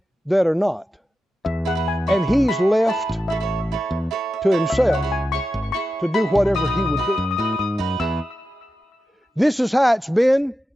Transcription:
1.45 2.11 E2 medium
1.45 1.67 E5 medium
1.65 1.72 E4 medium
1.65 1.73 G#4 medium
1.65 1.73 B4 medium
1.65 1.88 F#5 medium
1.75 1.95 E4 medium
1.75 1.95 G#4 medium
1.75 1.95 B4 medium
1.88 2.08 G#5 medium
2.07 2.32 E4 medium
2.07 2.32 G#4 medium
2.07 2.33 B4 medium
2.07 2.50 C#6 medium
2.28 2.44 B1 medium
2.48 2.73 E4 medium
2.48 2.73 G#4 medium
2.48 2.74 C#5 medium
2.48 2.91 B5 medium
2.88 3.09 E4 medium
2.88 3.10 G#4 medium
2.88 3.10 B4 medium
2.88 3.27 A5 medium
3.09 3.75 A1 medium
3.28 3.36 E4 medium
3.28 3.37 A4 medium
3.28 3.37 C#5 medium
3.28 4.48 E5 medium
3.40 3.59 E4 medium
3.40 3.59 A4 medium
3.40 3.60 C#5 medium
3.72 3.96 E4 medium
3.72 3.96 A4 medium
3.72 3.97 C#5 medium
3.91 4.07 E2 medium
4.11 4.36 E4 medium
4.11 4.36 A4 medium
4.11 4.37 C#5 medium
4.33 4.71 E5 medium
4.51 4.72 E4 medium
4.51 4.73 A4 medium
4.51 4.74 C#5 medium
4.70 5.38 C#2 medium
4.70 4.90 E5 medium
4.90 4.99 E4 medium
4.90 5.10 F#5 medium
4.94 5.00 G#4 medium
4.94 5.00 C#5 medium
5.02 5.21 E4 medium
5.02 5.22 G#4 medium
5.02 5.22 C#5 medium
5.12 5.34 G#5 medium
5.32 5.58 E4 medium
5.32 5.58 G#4 medium
5.32 5.59 C#5 medium
5.32 5.71 C#6 medium
5.54 5.71 G#1 medium
5.72 5.99 E4 medium
5.72 6.00 G#4 medium
5.72 6.16 C#6 medium
5.76 6.00 C#5 medium
6.14 6.35 E4 medium
6.14 6.36 G#4 medium
6.14 6.36 E5 medium
6.14 6.57 B5 medium
6.35 7.01 B1 medium
6.55 6.62 D#4 medium
6.55 6.62 F#4 medium
6.55 6.63 B4 medium
6.55 6.61 D#6 medium
6.63 6.84 D#4 medium
6.63 6.85 F#4 medium
6.63 6.69 D#6 medium
6.68 6.86 B4 medium
6.68 6.76 D#6 medium
6.78 6.85 D#6 medium
6.86 6.93 D#6 medium
6.94 7.22 D#4 medium
6.94 7.00 D#6 medium
6.98 7.23 F#4 medium
6.98 7.23 B4 medium
6.98 7.08 D#6 medium
7.10 7.14 D#6 medium
7.15 7.34 F#2 medium
7.15 7.23 D#6 medium
7.25 7.30 D#6 medium
7.31 7.36 D#6 medium
7.37 7.57 A2 medium
7.37 7.63 D#4 medium
7.37 7.63 F#4 medium
7.37 7.64 B4 medium
7.37 7.44 D#6 medium
7.45 7.52 D#6 medium
7.53 7.58 D#6 medium
7.59 7.77 G#2 medium
7.59 7.67 D#6 medium
7.78 7.98 F#2 medium
7.78 7.99 D#4 medium
7.78 8.00 F#4 medium
7.78 7.98 B4 medium
8.00 8.19 E2 medium
8.00 8.19 E4 medium
8.00 8.19 G#4 medium
8.00 8.19 B4 medium
8.00 8.19 E6 medium

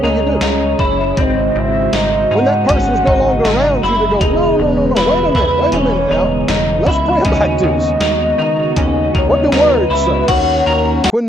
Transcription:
0.00 0.37 C#2 medium
0.00 10.25 C#3 medium
0.00 10.25 G#3 medium
0.00 1.15 C#4 medium
0.00 0.40 D#4 medium
0.00 1.15 G#4 medium
0.05 1.22 C#5 medium
0.41 0.75 C#2 medium
0.41 0.79 D#4 medium
0.41 snare medium
0.41 closed hi-hat medium
0.79 1.13 F#1 medium
0.79 1.17 E4 medium
0.79 kick medium
1.17 1.51 G#1 medium
1.17 1.93 C4 medium
1.17 4.18 F#4 medium
1.17 4.19 C5 medium
1.17 1.60 D#5 medium
1.17 kick medium
1.17 closed hi-hat medium
1.56 1.89 G#1 medium
1.56 1.98 E5 loud
1.93 2.27 G#1 medium
1.93 2.30 D#4 medium
1.93 2.36 D#5 medium
1.93 snare loud
1.93 closed hi-hat medium
2.31 2.65 G#2 medium
2.31 2.68 D#4 medium
2.31 3.85 F#5 loud
2.68 3.03 G#1 medium
2.68 3.06 C#4 medium
2.68 kick medium
2.68 closed hi-hat medium
3.07 3.41 G#1 medium
3.07 3.43 D#4 medium
3.07 kick medium
3.44 3.79 G#1 medium
3.44 3.83 D#4 medium
3.44 snare medium
3.44 closed hi-hat medium
3.83 4.17 F#1 medium
3.83 4.21 E4 medium
4.20 4.55 E1 medium
4.20 7.22 E3 medium
4.20 7.21 B3 medium
4.20 4.97 D#4 medium
4.20 4.63 G#4 medium
4.20 kick medium
4.20 closed hi-hat medium
4.59 4.93 E1 medium
4.59 5.77 B4 loud
4.96 5.31 E1 medium
4.96 5.34 E4 medium
4.96 snare loud
4.96 closed hi-hat medium
5.35 5.68 E2 medium
5.35 5.73 E4 medium
5.35 kick medium
5.72 6.06 E1 loud
5.72 6.11 C#4 medium
5.72 6.50 C#5 medium
5.72 closed hi-hat medium
6.11 6.44 E1 medium
6.11 6.48 D#4 medium
6.48 6.82 E1 loud
6.48 6.87 D#4 medium
6.48 snare medium
6.48 closed hi-hat medium
6.87 7.20 C#2 medium
6.87 7.25 E4 medium
6.87 9.12 D#5 loud
6.87 kick medium
7.25 7.58 D#2 loud
7.25 10.26 B3 medium
7.25 8.01 C#4 medium
7.25 10.26 F#4 medium
7.25 kick loud
7.25 closed hi-hat medium
7.63 7.97 D#2 medium
8.00 8.34 D#2 medium
8.00 8.38 D#4 medium
8.00 snare medium
8.00 closed hi-hat medium
8.38 8.72 D#3 medium
8.38 8.76 D#4 medium
8.76 9.10 D#2 loud
8.76 9.14 C#4 medium
8.76 kick medium
8.76 closed hi-hat medium
9.15 9.48 D#2 medium
9.15 9.51 D#4 medium
9.15 9.57 C#5 medium
9.15 kick medium
9.52 9.86 D#2 medium
9.52 9.91 D#4 medium
9.52 10.32 B4 medium
9.52 snare loud
9.52 closed hi-hat medium
9.90 10.24 C#2 medium
9.90 10.28 E4 medium
10.28 10.62 D#2 medium
10.28 11.10 D#3 medium
10.28 11.10 A#3 medium
10.28 11.10 C#4 medium
10.28 10.66 F#4 medium
10.28 11.10 F#4 loud
10.28 11.08 C#5 medium
10.28 kick loud
10.28 closed hi-hat medium
10.28 crash loud
10.66 11.00 D#2 loud
10.66 11.04 A#4 medium
11.04 11.10 D#2 medium
11.04 11.10 F#4 medium
11.04 11.10 D#5 loud
11.04 snare loud
11.04 closed hi-hat medium
11.04 tambourine medium

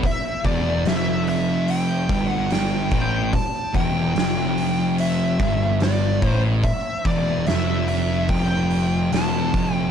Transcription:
0.03 0.46 E5 loud
0.03 kick loud
0.03 open hi-hat medium
0.44 0.83 E1 medium
0.44 0.84 E2 loud
0.44 0.88 D5 medium
0.44 kick loud
0.44 open hi-hat soft
0.85 2.06 F1 loud
0.85 2.08 F2 loud
0.85 1.26 E5 medium
0.85 snare loud
0.85 open hi-hat medium
1.27 1.71 E5 medium
1.27 open hi-hat medium
1.68 2.28 G5 medium
1.68 open hi-hat medium
2.09 2.88 G1 medium
2.09 2.91 G2 loud
2.09 kick loud
2.09 open hi-hat medium
2.28 2.52 F#5 medium
2.50 2.93 G5 loud
2.50 snare loud
2.50 open hi-hat medium
2.91 3.31 A1 medium
2.91 3.32 A2 loud
2.91 3.32 G5 medium
2.91 kick loud
2.91 open hi-hat medium
3.33 3.73 A5 loud
3.33 kick loud
3.33 open hi-hat medium
3.74 4.13 E1 medium
3.74 4.15 E2 loud
3.74 4.96 G5 loud
3.74 kick loud
3.74 open hi-hat medium
4.16 5.36 F1 loud
4.16 5.39 F2 loud
4.16 snare loud
4.16 open hi-hat medium
4.58 open hi-hat medium
4.98 5.83 E5 loud
4.98 open hi-hat medium
5.40 6.19 G1 loud
5.40 6.22 G2 loud
5.40 kick loud
5.40 open hi-hat medium
5.80 6.27 D5 medium
5.80 snare loud
5.80 open hi-hat medium
6.22 6.61 A1 loud
6.22 6.63 A2 loud
6.22 kick loud
6.22 open hi-hat medium
6.27 6.41 C5 medium
6.63 7.07 E5 medium
6.63 kick loud
6.63 open hi-hat medium
7.05 7.44 E1 loud
7.05 7.46 E2 loud
7.05 7.45 D5 medium
7.05 kick loud
7.05 open hi-hat soft
7.47 8.26 F1 medium
7.47 8.29 F2 loud
7.47 7.87 E5 medium
7.47 snare loud
7.47 open hi-hat medium
7.88 8.31 E5 medium
7.88 open hi-hat medium
8.29 9.09 F1 medium
8.29 9.12 F2 loud
8.29 9.13 G5 medium
8.29 kick loud
8.29 open hi-hat medium
8.71 open hi-hat medium
9.12 9.52 E1 loud
9.12 9.53 E2 loud
9.12 9.75 A5 loud
9.12 snare loud
9.12 open hi-hat medium
9.54 9.91 F1 medium
9.54 9.91 F2 loud
9.54 kick loud
9.54 open hi-hat medium
9.75 9.91 G5 loud

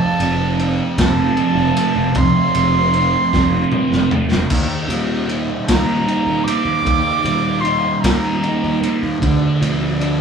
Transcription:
0.00 1.77 F2 medium
0.00 0.72 A5 loud
0.19 0.79 F1 loud
0.19 2.17 F3 medium
0.19 ride medium
0.59 1.39 C4 medium
0.59 ride medium
0.98 1.28 F1 loud
0.98 1.77 A3 medium
0.98 2.19 A5 loud
0.98 kick medium
0.98 snare loud
0.98 ride loud
1.37 2.93 C4 medium
1.37 ride medium
1.55 1.70 F1 medium
1.77 3.31 A3 medium
1.77 ride medium
1.95 2.10 F1 medium
2.15 2.30 F1 loud
2.15 4.12 F2 medium
2.15 4.12 C6 loud
2.15 kick loud
2.15 ride medium
2.55 3.14 F1 loud
2.55 4.51 F3 medium
2.55 ride medium
2.93 3.70 C4 medium
2.93 ride medium
3.33 3.63 F1 loud
3.33 4.11 A3 medium
3.33 kick medium
3.33 snare medium
3.71 4.50 C4 medium
3.71 mid tom medium
3.91 4.06 F1 medium
3.91 snare medium
4.11 4.51 A3 medium
4.11 floor tom loud
4.32 4.46 F1 medium
4.32 snare loud
4.50 4.66 D#2 medium
4.50 6.46 D#3 medium
4.50 kick loud
4.50 ride loud
4.50 crash loud
4.88 5.48 D#2 loud
4.88 6.86 G3 medium
4.88 ride medium
5.28 6.05 D#4 medium
5.28 ride medium
5.67 5.98 D#2 loud
5.67 6.44 A#3 medium
5.67 6.45 A#5 loud
5.67 kick medium
5.67 snare loud
5.67 ride loud
6.06 7.62 D#4 medium
6.06 ride medium
6.26 6.41 D#2 medium
6.44 8.03 A#3 medium
6.44 7.62 D6 loud
6.44 ride medium
6.65 6.80 D#2 medium
6.84 7.01 D#2 medium
6.84 8.82 D#3 medium
6.84 kick loud
6.84 ride loud
7.24 7.84 D#2 loud
7.24 9.21 G3 medium
7.24 ride medium
7.61 8.42 D#4 medium
7.61 8.02 C6 loud
7.65 ride medium
8.01 8.34 D#2 loud
8.01 8.80 A#3 medium
8.01 8.11 A#5 medium
8.01 kick medium
8.01 ride loud
8.05 snare loud
8.10 8.16 A5 medium
8.15 8.91 A#5 medium
8.43 9.22 D#4 medium
8.43 ride medium
8.63 8.78 D#2 medium
8.81 9.21 A#3 medium
8.81 ride medium
9.03 9.17 D#2 medium
9.20 9.37 D2 loud
9.20 10.20 D3 medium
9.20 kick loud
9.20 ride medium
9.61 10.20 D2 loud
9.61 10.20 F3 medium
9.61 ride medium
9.99 10.20 D4 medium
9.99 ride medium

